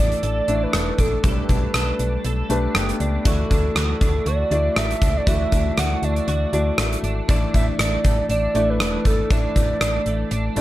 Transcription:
Already playing: A1 E3 A3 D4 E4 A4 D5
0.12 closed hi-hat
0.23 A1 A4 D5, closed hi-hat
0.48 A1 A3 D4 E4 C#5, closed hi-hat
0.55 D5
0.63 B4
0.73 E1 A3, cross-stick, closed hi-hat
0.98 A#1 D4 A4, kick, closed hi-hat
1.24 B1 G3 A3 D4 G4 A4 B4, kick, closed hi-hat
1.49 B1 D4, kick, closed hi-hat
1.74 B1 A4, cross-stick, closed hi-hat
1.99 B1 D4, closed hi-hat
2.24 B1 A4, closed hi-hat
2.49 B1 A3 D4 G4 B4 A5, closed hi-hat
2.75 F#1 B3 G5, cross-stick, closed hi-hat
2.89 closed hi-hat
3.00 C#2 D4 D5, closed hi-hat
3.25 D2 E3 A3 E4 F#4 A4 D5, kick, closed hi-hat
3.51 D2 D4, kick, closed hi-hat
3.75 D2 F#4, cross-stick, closed hi-hat
4.01 D2 D4, kick, closed hi-hat
4.26 D2 F#4 D5, closed hi-hat
4.51 D2 A3 D4 E4 F#4 D5, closed hi-hat
4.76 A1 A3 E5, cross-stick, closed hi-hat
4.91 closed hi-hat
5.02 C#2 D4, kick, closed hi-hat
5.17 D5
5.27 D2 E3 A3 E4 F#4 D5 E5, kick, closed hi-hat
5.52 D2 D4, kick, closed hi-hat
5.77 D2 F#4 F#5, cross-stick, closed hi-hat
6.02 D2 D4 D5, closed hi-hat
6.16 closed hi-hat
6.28 D2 F#4, closed hi-hat
6.52 D2 A3 D4 E4 F#4 D5, closed hi-hat
6.78 A1 A3, cross-stick, closed hi-hat
6.92 closed hi-hat
7.03 G#1 D4, closed hi-hat
7.28 A1 E3 A3 D4 E4 D5, kick, closed hi-hat
7.54 A1 A3 E5, kick, closed hi-hat
7.79 A1 D4 D5, cross-stick, closed hi-hat
8.04 A1 A3, kick, closed hi-hat
8.29 A1 D4 D5, closed hi-hat
8.55 A1 A3 D4 E4 D5, closed hi-hat
8.70 B4
8.80 E1 E3, cross-stick, closed hi-hat
9.05 G#1 A3 A4, kick, closed hi-hat
9.30 A1 E3 A3 D4 E4 D5, kick, closed hi-hat
9.56 A1 A3, kick, closed hi-hat
9.81 A1 D4, cross-stick, closed hi-hat
10.06 A1 A3, closed hi-hat
10.31 A1 D4, closed hi-hat
10.56 A1 G3 A3 D4 E4 D5, closed hi-hat

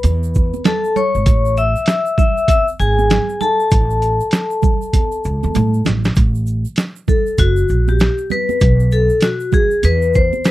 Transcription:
Already playing: B4 B5
0.03 E2, closed hi-hat, high conga, shaker
0.23 shaker
0.34 kick, shaker
0.54 high conga, shaker
0.64 A4 A5, snare, closed hi-hat, low conga, shaker
0.84 shaker
0.96 C#5 C#6, low conga, shaker
1.15 G#1, shaker
1.26 A1, kick, closed hi-hat, shaker
1.46 shaker
1.57 E5 E6, shaker
1.76 shaker
1.86 snare, closed hi-hat, shaker
2.06 shaker
2.18 E5 E6, kick, low conga, shaker
2.37 shaker
2.48 E5 E6, kick, closed hi-hat, high conga, shaker
2.68 shaker
2.80 G#1 G#4 G#5, shaker
2.99 high conga, shaker
3.10 snare, closed hi-hat, low conga, shaker
3.29 shaker
3.41 A4 A5, low conga, shaker
3.42 shaker
3.60 shaker
3.71 A1, kick, closed hi-hat, shaker
3.90 shaker
4.02 closed hi-hat, shaker
4.20 shaker
4.31 snare, closed hi-hat, shaker
4.51 shaker
4.62 kick, low conga, shaker
4.82 shaker
4.93 kick, closed hi-hat, high conga, shaker
5.12 shaker
5.24 C#2, shaker
5.43 E2, high conga, shaker
5.55 A2, closed hi-hat, low conga, shaker
5.74 shaker
5.85 A1, snare, closed hi-hat, low conga, shaker
5.87 shaker
6.04 snare, shaker
6.15 A1, kick, closed hi-hat, shaker
6.35 shaker
6.46 shaker
6.65 shaker
6.76 snare, closed hi-hat, shaker
6.96 shaker
7.08 A4, kick, low conga, shaker
7.26 shaker
7.38 F#1 F#4, kick, closed hi-hat, high conga, shaker
7.57 shaker
7.68 A#1, shaker
7.70 shaker
7.88 G4, high conga, shaker
7.99 snare, closed hi-hat, shaker
8.18 shaker
8.30 B4, high conga, low conga, shaker
8.32 shaker
8.49 high conga, shaker
8.60 B1, kick, closed hi-hat, shaker
8.80 shaker
8.91 A4, shaker
9.09 shaker
9.21 F#4, snare, closed hi-hat, shaker
9.40 shaker
9.52 G#4, kick, low conga, shaker
9.71 shaker
9.83 E2 B4, closed hi-hat, high conga, shaker
10.02 shaker
10.14 C5, kick, shaker
10.33 high conga, shaker
10.45 B4, snare, closed hi-hat, shaker

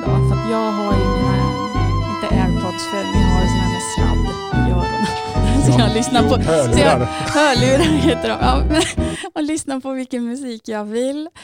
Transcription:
0.04 C2 C3 E3 G3 C4 D#4 E4 G4 D#5 C6
0.32 E4 E5
0.89 G1 G2 E3 G3 B3 C4 E4 G4 B4
1.19 C2 C3 E3 G3 C4 E4 G4
1.74 G1 G2 E3 G3 C4 E4 F#4 G4 F#5
2.01 E4 E5
2.28 A1 A2 E3 A3 B3 D#4 E4 A4 D#5 B5
2.56 E4 E5
3.13 E1 E2 E3 A3 B3 E4 A4 A5
3.41 A1 A2 E3 A3 B3 E4 A4
3.96 E1 E2 E3 A3 B3 E4 A4 A5
4.25 G4 G5
4.52 B1 B2 D#3 A3 B3 D#4 F#4 A4 F#5 A5
4.80 A4 A5
5.09 F#5
5.34 F#1 F#2 D#3 A3 B3 D#4 F#4 A4 D#5
5.62 B1 B2 D#3 A3 B3 D#4 F#4 A4
6.16 F#1 F#2 D#3 A3 B3 D#4 F#4 A4 F#5
6.44 E4 E5
6.72 E2 E3 G3 B3 E4 F#4 B4 G5
7.00 D#4 D#5
7.55 B1 B2 E3 G3 B3 E4 F#4 B4
7.78 A5
7.84 E2 E3 G3 B3 E4 F#4 E5 G5
8.40 B1 B2 E3 G3 B3 E4 F#4 F#5
8.70 E4 E5
8.97 E2 E3 G3 B3 D#4 E4 G4 D#5

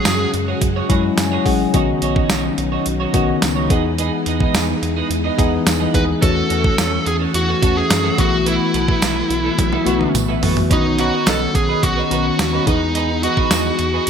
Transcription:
Already playing: C#3 F#3 G#3 C#4 F#4 G#4
0.05 F#2 F#4 G#4 C#5, snare, closed hi-hat, tambourine
0.20 muted clean electric guitar stroke
0.34 F#2, muted clean electric guitar stroke, closed hi-hat
0.48 F#4 G#4 C#5
0.62 F#2, muted clean electric guitar stroke, kick, closed hi-hat
0.76 F#4 G#4 C#5
0.88 F#2 F#3 G#3 C#4 E4 F#4 G#4 C#5, kick, closed hi-hat
1.04 muted clean electric guitar stroke
1.17 F#2 G#5, muted clean electric guitar stroke, snare, closed hi-hat, tambourine
1.32 F#4 G#4 C#5
1.44 A1 F#3 G#3 C#4 G#4 C#5 F#5, kick, open hi-hat
1.60 muted clean electric guitar stroke
1.73 B1 D#3 F#3 B3 C#4 D#4 F#4 C#5, kick, closed hi-hat
1.89 muted clean electric guitar stroke
2.02 B1 D#4 F#4 C#5, closed hi-hat
2.16 D#4 F#4 C#5, kick
2.30 B1 D#4 F#4 C#5, snare, closed hi-hat, tambourine
2.45 muted clean electric guitar stroke
2.58 B1, muted clean electric guitar stroke, closed hi-hat
2.72 D#4 F#4 C#5
2.86 B1, muted clean electric guitar stroke, closed hi-hat
3.00 D#4 F#4 C#5
3.13 B1 D#3 B3 C#4 D#4 F#4 C#5, kick, closed hi-hat
3.28 muted clean electric guitar stroke
3.42 C#2, muted clean electric guitar stroke, snare, closed hi-hat, tambourine
3.56 D#4 F#4 C#5
3.69 E2 E3 G#3 B3 D#4 G#4, kick, closed hi-hat
3.84 muted clean electric guitar stroke
3.98 B3 D#4 G#4, closed hi-hat
4.13 muted clean electric guitar stroke
4.26 E2 B3 D#4 G#4, closed hi-hat
4.40 B3 D#4 G#4, kick
4.54 E2 B3 D#4 G#4, snare, closed hi-hat, tambourine
4.69 muted clean electric guitar stroke
4.82 E2, muted clean electric guitar stroke, closed hi-hat
4.96 B3 D#4 G#4
5.10 E2, muted clean electric guitar stroke, closed hi-hat
5.24 B3 D#4 G#4
5.37 E2 E3 B3 D#4 G#4, kick, closed hi-hat
5.53 muted clean electric guitar stroke
5.67 E2, muted clean electric guitar stroke, snare, closed hi-hat, tambourine
5.80 B3 D#4 G#4
5.94 D#2 E3 B3 D#4 G#4 B4, kick, closed hi-hat
6.08 muted clean electric guitar stroke
6.21 E2 E3 A3 C#4 F#4 A4, kick, closed hi-hat
6.36 muted clean electric guitar stroke
6.49 E2 C#4 F#4 A4, closed hi-hat
6.63 C#4 F#4 A4, kick
6.77 E2 C#4 F#4 A4, snare, closed hi-hat, tambourine
6.92 muted clean electric guitar stroke
7.05 E2 G#4, muted clean electric guitar stroke, closed hi-hat
7.20 C#4 F#4 A4
7.34 E2 F#4, muted clean electric guitar stroke, closed hi-hat
7.48 C#4 F#4 A4
7.62 E2 E3 A3 C#4 F#4 A4, kick, closed hi-hat
7.76 G#4, muted clean electric guitar stroke
7.90 F#2, muted clean electric guitar stroke, snare, closed hi-hat, tambourine
8.03 C#4 F#4 A4
8.18 B1 E3 A3 B3 E4 F#4 A4, kick, closed hi-hat
8.32 muted clean electric guitar stroke
8.46 B3 E4 A4, closed hi-hat
8.61 muted clean electric guitar stroke
8.74 B1 B3 E4 A4, closed hi-hat
8.88 B3 E4 A4, kick
9.02 B1 B3 E4 A4, snare, closed hi-hat, tambourine
9.16 muted clean electric guitar stroke
9.30 B1, muted clean electric guitar stroke, closed hi-hat
9.44 B3 E4 A4
9.58 B1, muted clean electric guitar stroke, kick, closed hi-hat, high tom
9.72 B3 E4 A4, high tom
9.85 B1 E3 A3 B3 E4 F#4 A4, closed hi-hat
10.00 muted clean electric guitar stroke, mid tom
10.14 B1, muted clean electric guitar stroke, closed hi-hat, mid tom, tambourine
10.28 B3 E4 A4
10.41 A1 E3 A3 B3 E4 F#4 A4, floor tom, open hi-hat
10.56 muted clean electric guitar stroke, floor tom
10.70 B1 D#3 B3 C#4 D#4 F#4 B4, kick, closed hi-hat
10.84 muted clean electric guitar stroke
10.98 C#4 D#4 F#4 B4, closed hi-hat
11.13 C#4 D#4 B4
11.26 B1 C#4 D#4 A4 B4, snare, closed hi-hat, tambourine
11.41 muted clean electric guitar stroke
11.55 B1 G#4, muted clean electric guitar stroke, kick, closed hi-hat
11.69 C#4 D#4 B4
11.83 B1 F#4, muted clean electric guitar stroke, kick, closed hi-hat
11.97 C#4 D#4 B4
12.10 B1 D#3 B3 C#4 D#4 F#4 B4, closed hi-hat
12.25 muted clean electric guitar stroke
12.39 D#2, muted clean electric guitar stroke, snare, closed hi-hat, tambourine
12.53 C#4 D#4 B4
12.66 E2 E3 G#3 B3 D#4 G#4 B4, kick, closed hi-hat
12.81 muted clean electric guitar stroke
12.95 D#4 G#4 B4, closed hi-hat
13.10 muted clean electric guitar stroke
13.23 D#4 F#4 G#4 B4, closed hi-hat
13.37 D#4 G#4 B4, kick
13.51 E2 D#4 G#4 B4, snare, closed hi-hat, tambourine
13.66 muted clean electric guitar stroke
13.79 E2, muted clean electric guitar stroke, closed hi-hat
13.94 D#4 G#4 B4

